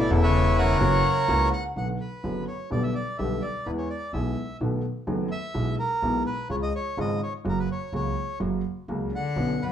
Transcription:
Already playing: bandoneon E4
0.00 bandoneon D5
0.09 upright bass E1, grand piano E1 E2 E3 B3 C#4 A4
0.22 cello C#3, bandoneon B4 C#5 E5
0.58 cello C#3, bandoneon A#4 C#5 F#5
0.81 upright bass F#1, grand piano F#2 E3 F#3 A#3 C#4 F#4
1.28 upright bass C#2, grand piano C#2 C#3 E3 A#3 C#4 F#4
1.53 bandoneon F#5
1.76 upright bass B1, grand piano B1 B2 D3 F#3 B3 F#4, bandoneon F#5
2.00 bandoneon B4
2.23 upright bass F#1, grand piano F#1 F#2 D3 F#3 B3 F#4
2.48 bandoneon C#5
2.70 grand piano B1 B2 D3 G3 B3 G4, upright bass B1, bandoneon D5
2.83 bandoneon E5
2.95 bandoneon D5
3.18 upright bass B1, grand piano B1 B2 D3 G3 B3 G4, bandoneon E5
3.42 bandoneon D5
3.66 upright bass E2, grand piano E2 E3 G#3 B3 G#4, bandoneon B4
3.78 bandoneon C#5
3.90 bandoneon D5
4.13 upright bass B1, grand piano B1 B2 E3 G#3 B3 G#4, bandoneon E5
4.60 upright bass B1, grand piano B1 B2 D#3 A3 B3 F#4
5.07 upright bass F#1, grand piano F#1 F#2 D#3 A3 B3 F#4
5.31 bandoneon E5
5.54 grand piano B1 B2 E3 G#3 B3 F#4, upright bass B1
5.79 bandoneon A#4
6.02 upright bass B1, grand piano B1 B2 E3 G#3 B3 F#4
6.26 bandoneon B4
6.49 upright bass C#2, grand piano C#2 C#3 F3 G#3 F4, bandoneon C#5
6.63 bandoneon D#5
6.75 bandoneon C#5
6.97 upright bass G#1, grand piano G#1 G#2 C#3 F3 G#3 F4, bandoneon D#5
7.23 bandoneon C#5
7.44 upright bass F#1, grand piano F#2 C#3 F#3 A#3 F#4
7.49 bandoneon A#4
7.59 bandoneon B4
7.72 bandoneon C#5
7.93 upright bass C#2, grand piano C#2 C#3 F#3 A#3 F#4, bandoneon C#5
8.40 upright bass F#1, grand piano F#2 C#3 F#3 A#3 F#4
8.88 upright bass C#2, grand piano C#2 C#3 F#3 A#3 F#4
9.14 cello D3, bandoneon F#5
9.36 upright bass B1, grand piano B1 B2 D3 B3 C#4 F#4
9.62 cello F#2, bandoneon B4

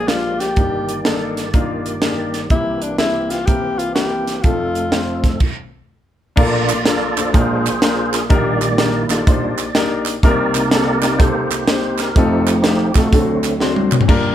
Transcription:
Already playing: grand piano A#1 A#2, tonewheel organ F3 G#3 A#3 D5
0.08 grand piano A#3 D4 F4 G4, tenor saxophone F4, snare, closed hi-hat
0.40 tenor saxophone G4, snare, closed hi-hat
0.56 grand piano G1 G2 A#3 D4 D#4 G4, tonewheel organ G2 D#3 G4, kick, closed hi-hat
0.89 closed hi-hat
1.05 grand piano A#3 D4 D#4 A4, snare, closed hi-hat
1.37 snare, closed hi-hat
1.54 grand piano A#3 D4 D#4 F4, kick, closed hi-hat
1.86 closed hi-hat
2.02 grand piano A#3 D4 D#4 G4, snare, closed hi-hat
2.34 snare, closed hi-hat
2.50 grand piano C2 C3 A#3 C4 E4 G4, tonewheel organ E3 A#3 C4, tenor saxophone E4, kick, closed hi-hat
2.82 tenor saxophone D4, closed hi-hat
2.98 grand piano A#3 C4 E4 G4, tenor saxophone E4, snare, closed hi-hat
3.30 tenor saxophone F4, snare, closed hi-hat
3.47 grand piano A#3 C4 E4 A#4, tenor saxophone G4, kick, closed hi-hat
3.79 tenor saxophone F4, closed hi-hat
3.95 grand piano A#3 C4 E4 A#4, tenor saxophone G4, snare, closed hi-hat
4.27 snare, closed hi-hat
4.39 tenor saxophone F4 G4
4.44 grand piano F1 F2 A3 C4 F4 A4, tonewheel organ F3 A3 A4, kick, closed hi-hat
4.75 closed hi-hat
4.92 grand piano A3 C4 F4 C5, snare, closed hi-hat
5.24 kick, snare, closed hi-hat
5.40 kick, crash
6.36 grand piano A#1 A#2 A#3 D4 F4 A4 A#4, tonewheel organ A#2 A#3 D4 F4 D5, kick, crash
6.69 clap, closed hi-hat
6.85 grand piano A#3 D4 F4 A4 A#4, tonewheel organ F4 A4 D5, snare, closed hi-hat
7.17 grand piano A#3 D4 F4 A4 C5, clap, closed hi-hat
7.33 grand piano A#1 A#2 A#3 D4 F4 G#4 A#4, tonewheel organ A#2 G#3 D4 F4 G#4 C5, kick, closed hi-hat
7.66 clap, closed hi-hat
7.82 grand piano A#3 D4 F4 G#4 A#4, snare, closed hi-hat
8.13 tonewheel organ A#4, snare, clap, closed hi-hat
8.29 grand piano A#1 A#2 A#3 D4 D#4 G4 A#4, tonewheel organ A#2 D#3 G3 A#3 G4 D5, kick, closed hi-hat
8.62 clap, closed hi-hat
8.78 grand piano A#3 D4 D#4 G4 A#4, snare, closed hi-hat
9.01 tonewheel organ E4
9.09 grand piano A#3 D4 D#4 G4 A4, tonewheel organ F4 D5, snare, clap, closed hi-hat
9.26 tonewheel organ A#2 G3 D4, grand piano A#3 D4 D#4 G4 C5, kick, closed hi-hat
9.58 clap, closed hi-hat
9.75 grand piano A#3 D4 D#4 G4 A#4, snare, closed hi-hat
10.06 clap, closed hi-hat
10.23 grand piano C2 C3 A#3 C4 D#4 G4 A#4, tonewheel organ G4 A#4 D5, kick, closed hi-hat
10.55 tonewheel organ C3 A#3 D#4, clap, closed hi-hat
10.71 grand piano A#3 C4 D#4 G4 A4, tonewheel organ G4 D5, snare, closed hi-hat
11.03 grand piano A#3 C4 D#4 G4 A#4, snare, clap, closed hi-hat
11.19 grand piano A#3 C4 D#4 G4 A4, tonewheel organ D#4 G4 C5, kick, closed hi-hat
11.50 tonewheel organ C3 A#3 D#4, clap, closed hi-hat
11.68 grand piano A#3 C4 D#4 G4 C5, snare, closed hi-hat
11.98 tonewheel organ A#4, snare, clap, closed hi-hat
12.15 grand piano F1 F2 A3 C4 D#4 F4 A4, tonewheel organ F3 A3 C4 D#4 G4, kick, closed hi-hat
12.47 clap, closed hi-hat
12.64 grand piano A3 C4 D#4 F4 G4, snare, closed hi-hat
12.95 tonewheel organ A3 C4 F#4, grand piano A3 C4 D#4 F4 A4, kick, snare, clap, closed hi-hat
13.12 grand piano D2 D3 A3 C4 D4 F#4 A4, tonewheel organ D3 F#3 C4, kick, closed hi-hat
13.44 clap, closed hi-hat
13.60 grand piano A3 C4 D4 F#4 C5, snare
13.76 high tom
13.92 clap, mid tom
14.01 floor tom
14.08 grand piano G1 G2 A#3 D4 F4 G4 A#4, kick, crash

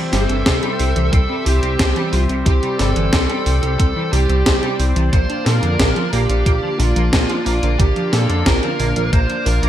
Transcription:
Already playing: analog synth pad G3 C4 G4 C5 E5
0.13 analog synth bass G1, clean electric guitar G3, synth arpeggio sound G3, lead electric guitar A4, snare, open hi-hat
0.29 analog synth bass G1, clean electric guitar E3, synth arpeggio sound C4, closed hi-hat
0.46 analog synth bass C2, clean electric guitar C4, synth arpeggio sound E4, kick, snare, closed hi-hat
0.63 synth arpeggio sound C3, clean electric guitar G3, closed hi-hat
0.79 analog synth bass C2, synth arpeggio sound C3, clean electric guitar C4, open hi-hat
0.96 analog synth bass C2, clean electric guitar C3, synth arpeggio sound E3, closed hi-hat
1.12 analog synth bass C2, synth arpeggio sound G3, clean electric guitar C4, lead electric guitar A4, kick, closed hi-hat
1.29 clean electric guitar G3, synth arpeggio sound C4
1.46 analog synth bass C2, clean electric guitar C3, synth arpeggio sound E4, lead electric guitar G4, open hi-hat
1.63 analog synth bass C2, synth arpeggio sound C3, clean electric guitar C4, closed hi-hat
1.79 analog synth bass C2, synth arpeggio sound C3, clean electric guitar C4, kick, snare, closed hi-hat
1.96 synth arpeggio sound E3, clean electric guitar G3, closed hi-hat
2.12 analog synth bass C2, synth arpeggio sound G3, clean electric guitar C4, lead electric guitar F4, open hi-hat
2.29 analog synth bass C2, clean electric guitar C3, synth arpeggio sound C4, closed hi-hat
2.46 analog synth bass C2, clean electric guitar C3, synth arpeggio sound E4, lead electric guitar G4, analog synth pad D5, kick, closed hi-hat
2.63 synth arpeggio sound C3, clean electric guitar G3, closed hi-hat
2.79 analog synth bass G1, synth arpeggio sound C3, clean electric guitar G3, lead electric guitar A4, snare, open hi-hat
2.96 analog synth bass G1, clean electric guitar E3, synth arpeggio sound E3, closed hi-hat
3.13 analog synth bass C2, synth arpeggio sound G3, clean electric guitar C4, kick, snare, closed hi-hat
3.29 clean electric guitar G3, synth arpeggio sound C4, closed hi-hat
3.46 analog synth bass C2, clean electric guitar C4, synth arpeggio sound E4, open hi-hat
3.63 analog synth bass C2, clean electric guitar C3, synth arpeggio sound C3, closed hi-hat
3.79 analog synth bass C2, synth arpeggio sound C3, clean electric guitar C4, lead electric guitar A4, kick, closed hi-hat
3.96 synth arpeggio sound E3, clean electric guitar G3
4.13 analog synth bass C2, clean electric guitar C3, synth arpeggio sound G3, lead electric guitar G4, open hi-hat
4.29 analog synth bass C2, clean electric guitar C4, synth arpeggio sound C4, closed hi-hat
4.46 analog synth bass C2, clean electric guitar C4, synth arpeggio sound E4, kick, snare, closed hi-hat
4.63 synth arpeggio sound C3, clean electric guitar G3, closed hi-hat
4.79 analog synth bass C2, synth arpeggio sound C3, clean electric guitar C4, open hi-hat
4.96 analog synth bass C2, clean electric guitar C3, synth arpeggio sound E3, closed hi-hat
5.13 analog synth bass A#1, clean electric guitar A#2, synth arpeggio sound A#3, analog synth pad A#3 D4 F4 F5, lead electric guitar C5, kick, closed hi-hat
5.29 clean electric guitar F3, synth arpeggio sound D4, closed hi-hat
5.46 analog synth bass A#2, clean electric guitar F3, synth arpeggio sound F4, lead electric guitar A#4, snare, open hi-hat
5.63 analog synth bass F2, synth arpeggio sound D3, clean electric guitar D3, closed hi-hat
5.79 analog synth bass A#1, clean electric guitar A#3, kick, snare, closed hi-hat
5.96 clean electric guitar F3, synth arpeggio sound F3, closed hi-hat
6.13 analog synth bass A#1, synth arpeggio sound A#3, clean electric guitar A#3, lead electric guitar G4, open hi-hat
6.29 analog synth bass A#1, clean electric guitar A#2, synth arpeggio sound D4, closed hi-hat
6.46 analog synth bass A#1, clean electric guitar A#3, synth arpeggio sound F4, kick, closed hi-hat
6.63 synth arpeggio sound D3, clean electric guitar F3
6.79 analog synth bass A#1, clean electric guitar A#2, synth arpeggio sound D3, lead electric guitar F4, open hi-hat
6.96 analog synth bass A#1, synth arpeggio sound F3, clean electric guitar A#3, closed hi-hat
7.13 analog synth bass A#1, clean electric guitar A#3, synth arpeggio sound A#3, kick, snare, closed hi-hat
7.29 clean electric guitar F3, synth arpeggio sound D4, closed hi-hat
7.46 analog synth bass A#1, clean electric guitar A#3, lead electric guitar F4, synth arpeggio sound F4, open hi-hat
7.63 analog synth bass A#1, clean electric guitar A#2, synth arpeggio sound D3, closed hi-hat
7.80 analog synth bass A#1, clean electric guitar A#2, synth arpeggio sound D3, lead electric guitar G4, kick, closed hi-hat
7.96 synth arpeggio sound F3, clean electric guitar F3, closed hi-hat
8.13 analog synth bass A#2, clean electric guitar F3, synth arpeggio sound A#3, lead electric guitar A4, snare, open hi-hat
8.29 analog synth bass F2, clean electric guitar D3, synth arpeggio sound D4, closed hi-hat
8.46 analog synth bass A#1, clean electric guitar A#3, synth arpeggio sound F4, lead electric guitar A#4, kick, snare, closed hi-hat
8.63 synth arpeggio sound D3, clean electric guitar F3, closed hi-hat
8.79 analog synth bass A#1, synth arpeggio sound D3, clean electric guitar A#3, open hi-hat
8.96 analog synth bass A#1, clean electric guitar A#2, synth arpeggio sound F3, closed hi-hat
9.13 analog synth bass A#1, synth arpeggio sound A#3, clean electric guitar A#3, lead electric guitar C5, kick, closed hi-hat
9.30 clean electric guitar F3, synth arpeggio sound D4, closed hi-hat
9.46 analog synth bass A#1, synth arpeggio sound F3, clean electric guitar F3, lead electric guitar A#4, open hi-hat
9.63 analog synth bass A#1, synth arpeggio sound F3, clean electric guitar A#3, closed hi-hat

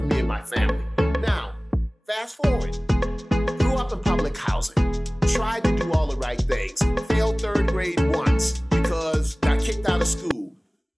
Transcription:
0.11 808-style bass A1, synth stab E3 A3 C#4 A4, kick
0.56 808-style bass A1, synth stab E3 A3 C#4 A4, kick
0.69 cross-stick
0.98 808-style bass C#2, synth stab E3 A3 C#4 A4, cross-stick
1.15 cross-stick
1.28 808-style bass A1, kick
1.73 808-style bass A1
2.44 808-style bass E1, synth stab E3 G#3 B3 G#4, kick, shaker
2.61 shaker
2.73 shaker
2.89 808-style bass E1, synth stab E3 G#3 B3 G#4, kick, shaker
3.02 cross-stick, shaker
3.19 shaker
3.31 808-style bass G#1, synth stab E3 G#3 B3 G#4, shaker
3.48 cross-stick, shaker
3.60 808-style bass F#1, synth stab E3 G#3 B3 G#4, kick, shaker
3.77 shaker
3.89 shaker
4.06 808-style bass E1, synth stab E3 G#3 B3 G#4, shaker
4.19 cross-stick, shaker
4.35 shaker
4.48 808-style bass E1, shaker
4.64 shaker
4.77 808-style bass E1, synth stab E3 G#3 B3 G#4, kick, shaker
4.94 shaker
5.06 closed hi-hat, shaker
5.22 808-style bass E1, synth stab E3 G#3 B3 G#4, kick, shaker
5.35 cross-stick, shaker
5.52 shaker
5.64 808-style bass G#1, synth stab E3 G#3 B3 G#4, cross-stick, closed hi-hat, shaker
5.81 cross-stick, shaker
5.93 808-style bass F#1, kick, shaker
6.10 shaker
6.22 closed hi-hat, shaker
6.39 808-style bass E1, shaker
6.52 cross-stick, shaker
6.68 shaker
6.81 808-style bass E1, synth stab E3 G#3 B3 G#4, kick, closed hi-hat, shaker
6.97 cross-stick, shaker
7.10 808-style bass A1, synth stab E3 A3 C#4 A4, kick, shaker
7.26 shaker
7.39 closed hi-hat, shaker
7.55 808-style bass A1, synth stab E3 A3 C#4 A4, kick, shaker
7.68 cross-stick, shaker
7.84 shaker
7.97 808-style bass C#2, synth stab E3 A3 C#4 A4, closed hi-hat, shaker
8.14 cross-stick, shaker
8.26 808-style bass B1, synth stab E3 A3 C#4 A4, kick, shaker
8.43 shaker
8.55 closed hi-hat, shaker
8.72 808-style bass A1, synth stab E3 A3 C#4 A4, shaker
8.85 cross-stick, shaker
9.01 shaker
9.14 808-style bass A1, closed hi-hat, shaker
9.30 shaker
9.43 808-style bass A1, synth stab E3 A3 C#4 A4, kick, shaker
9.59 shaker
9.72 closed hi-hat, shaker
9.88 808-style bass A1, synth stab E3 A3 C#4 A4, kick, shaker
10.01 cross-stick, shaker
10.17 shaker

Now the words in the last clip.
me and my family. Now, fast forward. Grew up in public housing tried to do all the right things, failed third grade once because got kicked out of school.